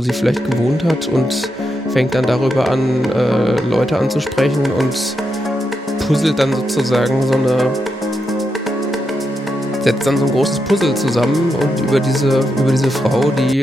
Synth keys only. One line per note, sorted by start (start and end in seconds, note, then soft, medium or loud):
0.09 0.48 G#3 medium
0.09 0.48 C#4 medium
0.09 0.48 F4 medium
0.09 0.48 C#5 medium
0.51 0.87 G#3 medium
0.51 0.87 C#4 medium
0.51 0.87 F4 medium
0.51 0.87 C#5 medium
0.89 1.14 G#3 medium
0.89 1.14 C#4 medium
0.89 1.15 F4 medium
0.89 1.15 C#5 medium
1.16 1.37 G#3 medium
1.16 1.38 C#4 medium
1.16 1.38 F4 medium
1.16 1.38 C#5 loud
1.59 1.78 G#3 medium
1.59 1.78 C#4 medium
1.59 1.78 F4 medium
1.59 1.78 C#5 medium
1.85 2.04 G#3 medium
1.85 2.04 C#4 medium
1.85 2.05 F4 medium
1.85 2.05 C#5 medium
2.23 2.62 G#3 medium
2.23 2.62 D#4 medium
2.23 2.62 F#4 medium
2.23 2.62 C5 medium
2.66 3.01 G#3 medium
2.66 3.01 D#4 medium
2.66 3.01 F#4 medium
2.66 3.01 C5 medium
3.04 3.29 G#3 medium
3.04 3.29 D#4 medium
3.04 3.29 F#4 medium
3.04 3.29 C5 medium
3.31 3.52 G#3 medium
3.31 3.52 D#4 medium
3.31 3.52 F#4 medium
3.31 3.52 C5 loud
3.73 3.92 G#3 medium
3.73 3.92 D#4 medium
3.73 3.92 F#4 medium
3.73 3.92 C5 medium
4.00 4.19 G#3 medium
4.00 4.19 D#4 medium
4.00 4.19 F#4 medium
4.00 4.19 C5 medium
4.38 4.76 G#3 medium
4.38 4.76 C#4 medium
4.38 4.77 F4 medium
4.38 4.77 C#5 medium
4.80 5.15 G#3 medium
4.80 5.15 C#4 medium
4.80 5.16 F4 medium
4.80 5.16 C#5 medium
5.18 5.43 G#3 medium
5.18 5.43 C#4 medium
5.18 5.43 F4 medium
5.18 5.43 C#5 medium
5.45 5.66 G#3 medium
5.45 5.66 C#4 medium
5.45 5.66 F4 medium
5.45 5.66 C#5 loud
5.87 6.06 G#3 medium
5.87 6.06 C#4 medium
5.87 6.06 F4 medium
5.87 6.07 C#5 medium
6.14 6.33 G#3 medium
6.14 6.33 C#4 medium
6.14 6.33 F4 medium
6.14 6.33 C#5 medium
6.52 6.91 G#3 medium
6.52 6.91 D#4 medium
6.52 6.91 F#4 medium
6.52 6.91 C5 medium
6.94 7.30 G#3 medium
6.94 7.30 D#4 medium
6.94 7.30 F#4 medium
6.94 7.30 C5 medium
7.32 7.57 G#3 medium
7.32 7.57 D#4 medium
7.32 7.57 F#4 medium
7.32 7.58 C5 medium
7.59 7.80 G#3 medium
7.59 7.80 D#4 medium
7.59 7.80 F#4 medium
7.59 7.81 C5 loud
8.01 8.20 G#3 medium
8.01 8.21 D#4 medium
8.01 8.21 F#4 medium
8.01 8.21 C5 medium
8.28 8.47 G#3 medium
8.28 8.47 D#4 medium
8.28 8.47 F#4 medium
8.28 8.48 C5 medium
8.66 9.05 G#3 medium
8.66 9.05 C#4 medium
8.66 9.05 F4 medium
8.66 9.05 C#5 medium
9.08 9.44 G#3 medium
9.08 9.44 C#4 medium
9.08 9.44 F4 medium
9.08 9.44 C#5 medium
9.46 9.72 G#3 medium
9.46 9.72 C#4 medium
9.46 9.72 F4 medium
9.46 9.72 C#5 medium
9.73 9.94 G#3 medium
9.73 9.95 C#4 medium
9.73 9.95 F4 medium
9.73 9.95 C#5 loud
10.15 10.35 G#3 medium
10.15 10.35 C#4 medium
10.15 10.35 F4 medium
10.15 10.35 C#5 medium
10.42 10.61 G#3 medium
10.42 10.62 C#4 medium
10.42 10.62 F4 medium
10.42 10.62 C#5 medium
10.80 11.19 G#3 medium
10.80 11.19 D#4 medium
10.80 11.19 F#4 medium
10.80 11.19 C5 medium
11.23 11.58 G#3 medium
11.23 11.58 D#4 medium
11.23 11.58 F#4 medium
11.23 11.59 C5 medium
11.61 11.86 G#3 medium
11.61 11.86 D#4 medium
11.61 11.86 F#4 medium
11.61 11.86 C5 medium
11.88 12.09 G#3 medium
11.88 12.09 D#4 medium
11.88 12.09 F#4 medium
11.88 12.09 C5 loud
12.30 12.49 G#3 medium
12.30 12.49 D#4 medium
12.30 12.49 F#4 medium
12.30 12.49 C5 medium
12.57 12.76 G#3 medium
12.57 12.76 D#4 medium
12.57 12.76 F#4 medium
12.57 12.76 C5 medium
12.95 13.33 G#3 medium
12.95 13.34 C#4 medium
12.95 13.34 F4 medium
12.95 13.34 C#5 medium
13.37 13.53 G#3 medium
13.37 13.53 C#4 medium
13.37 13.53 F4 medium
13.37 13.53 C#5 medium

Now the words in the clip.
sie vielleicht gewohnt hat und fängt dann darüber an, äh, Leute anzusprechen und puzzelt dann sozusagen so eine setzt dann so ein großes Puzzle zusammen und über diese über diese Frau, die